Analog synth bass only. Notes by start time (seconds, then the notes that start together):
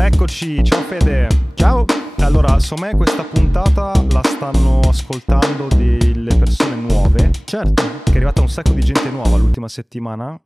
Already playing: A#1
0.58 A#1
1.01 C2
1.60 A#1
2.18 F#1
2.48 F1
2.93 G#1
3.36 F1
3.95 C2
4.54 A#1
5.29 A#1
5.71 C2
6.30 A#1
6.89 F#1
7.19 F1
7.64 G#1
8.07 F1
8.66 C2
9.25 A#1